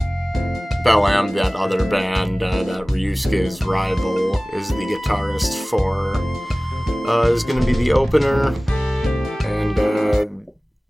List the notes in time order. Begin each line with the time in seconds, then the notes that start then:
0.00 F1 F5
0.34 F1 E3 A3 C4 E4 F4 A4 C5, kick, closed hi-hat
0.55 F3, closed hi-hat
0.71 E1, kick, cross-stick, closed hi-hat
0.92 D3 A4 C5
1.07 C3 A3 C4 E4 F4 A4 C5, kick, closed hi-hat
1.27 A3 C4 E4, closed hi-hat
1.44 E5, kick, closed hi-hat
1.64 A2
1.79 A2 A3 C4 E4 F4 A4 C5, kick, closed hi-hat
2.00 closed hi-hat
2.15 A1, kick, cross-stick, closed hi-hat
2.51 A3 C4 E4 F4 A4 C5, kick, cross-stick, open hi-hat
2.72 closed hi-hat
2.89 C2, kick, closed hi-hat
3.24 C2 D3 A3 C4 E4 G4 A4 C5, kick, closed hi-hat
3.45 E3, closed hi-hat
3.61 A1 C6, kick, cross-stick, closed hi-hat
3.82 A4 C5
3.97 A3 C4 E4 G4 A4 C5, kick, closed hi-hat
4.17 A3 C4 E4, closed hi-hat
4.34 A5, kick, closed hi-hat
4.68 A3 C4 E4 G4 A4 C5 B5, kick, closed hi-hat
4.90 closed hi-hat
5.05 D2 C3, kick, cross-stick, closed hi-hat
5.27 A4 C5
5.41 D3 A3 C4 E4 G4 A4 C5 A5, kick, open hi-hat
5.62 C6, closed hi-hat
5.78 F1, kick, closed hi-hat
6.13 F1 E3 A3 C4 E4 F4 A4 C5, kick, closed hi-hat
6.35 F3, closed hi-hat
6.50 E1, kick, cross-stick, closed hi-hat
6.72 C3 A4 C5
6.86 D3 A3 C4 E4 F4 A4 C5, kick, closed hi-hat
7.06 A3 C4 E4, closed hi-hat
7.23 A1, kick, snare
7.44 C3
7.48 snare
7.58 G1 E3 A3 C4 E4 F4 A4 C5, snare
7.72 snare
7.81 F1
7.96 A1, kick, mid tom
8.08 mid tom
8.20 snare
8.31 B1 A3 C4 E4 F4 A4 C5
8.44 floor tom
8.56 floor tom
8.68 C2 G3 G4 A4, kick, crash
9.03 C2 D3 A3 C4 E4 G4 A4 C5, kick, closed hi-hat
9.25 E3 A3 A4, closed hi-hat
9.40 A1 G3 G4, kick, cross-stick, closed hi-hat
9.76 E3 A3 C4 E4 G4 A4 C5, kick, closed hi-hat
9.96 A3 C4 E4, closed hi-hat
10.13 D5, kick, closed hi-hat